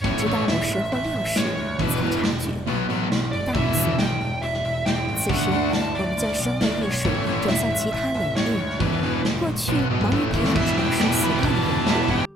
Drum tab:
CC |----------------|----------------|----------------|----------------|
HH |o-o-o-o-o-o-o-o-|o-o-o-o-o-o-o-o-|o-o-o-o-o-o-o-o-|o-o-o-o-o-o-o-o-|
SD |----o----o--o---|----o-------o---|----o----o--o--o|----o----o--o---|
BD |o---------------|o---------------|o---------------|o---------------|

CC |----------------|----------------|x---------------|
HH |o-o-o-o-o-o-o-o-|o-o-o-o---------|--o-o-o-o-o-o-o-|
SD |----o-------o--o|----o----------o|----o-------o---|
BD |o---------------|o-------oo-oo-o-|o-------o-----o-|